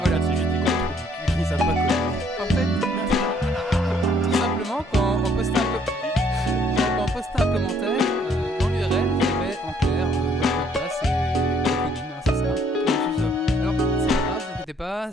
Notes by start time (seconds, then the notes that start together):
Already playing: D5 E5 F#5
0.05 E2 G#3 B3 D4 F#4, kick, closed hi-hat
0.36 closed hi-hat
0.66 F#3 B3 D4 G#4, snare, closed hi-hat
0.97 closed hi-hat
1.28 E2, kick, closed hi-hat
1.58 G#3 B3 D4 F#4 G#5, closed hi-hat
1.76 F#5
1.88 F#3 B3 D4 G#4 D5, snare, closed hi-hat
2.07 C#5
2.20 B4, closed hi-hat
2.37 G#4
2.50 F2 G3 G#3 B3 D4 F#4 F5, kick, closed hi-hat
2.81 B4, closed hi-hat
3.10 F3 B3 D4 G#4, snare, closed hi-hat
3.42 D2, closed hi-hat
3.72 F2, kick, closed hi-hat
4.03 G#3 B3 D4 G4, closed hi-hat
4.32 F3 B3 D4 G#4, snare, closed hi-hat
4.64 closed hi-hat
4.79 muted fingered electric bass stroke
4.94 B1 A3 C#4 D#4 F#4 C#5 D#5 A5, kick, closed hi-hat
5.25 closed hi-hat
5.55 D#3 A3 C#4 F#4, snare, closed hi-hat
5.86 C#5, closed hi-hat
6.03 D#5
6.16 B1 F#5, kick, closed hi-hat
6.46 A3 C#4 D#4 F#4, closed hi-hat
6.77 D#3 A3 C#4 F#4, snare, closed hi-hat
7.07 kick, closed hi-hat
7.38 F#1 A#3 C#4 E4 G#4 A#4 D#5 E5 G#5, kick, closed hi-hat
7.56 C#5
7.68 closed hi-hat
7.87 G#4
7.99 E3 A#3 C#4 F#4 G#4, snare, closed hi-hat
8.30 E1, closed hi-hat
8.46 muted fingered electric bass stroke
8.60 F#1, kick, closed hi-hat
8.90 A#3 C#4 E4 F#4, closed hi-hat
9.20 E3 A#3 C#4 G#4, snare, closed hi-hat
9.52 closed hi-hat
9.68 muted fingered electric bass stroke
9.82 E1 B3 D4 F#4 G#4 D5 F#5, kick, closed hi-hat
10.13 closed hi-hat
10.42 F#3 B3 D4 G#4, snare, closed hi-hat
10.74 C#5, closed hi-hat
10.91 D5
11.04 E1 F#5, kick, closed hi-hat
11.34 B3 D4 F#4 G#4, closed hi-hat
11.65 F#3 B3 D4 G#4, snare, closed hi-hat
11.95 closed hi-hat
12.26 B1 C#4 D#4 F#4 A4 C#5 D#5 F#5, kick, closed hi-hat
12.44 C#5
12.56 closed hi-hat
12.75 G#4
12.87 F#3 C#4 D#4 A4, snare, closed hi-hat
13.18 A1, closed hi-hat
13.34 muted fingered electric bass stroke
13.48 B1, kick, closed hi-hat
13.78 C#4 D#4 F#4 G#4, closed hi-hat
14.09 F#3 C#4 D#4 A4, snare, closed hi-hat
14.40 closed hi-hat
14.55 muted fingered electric bass stroke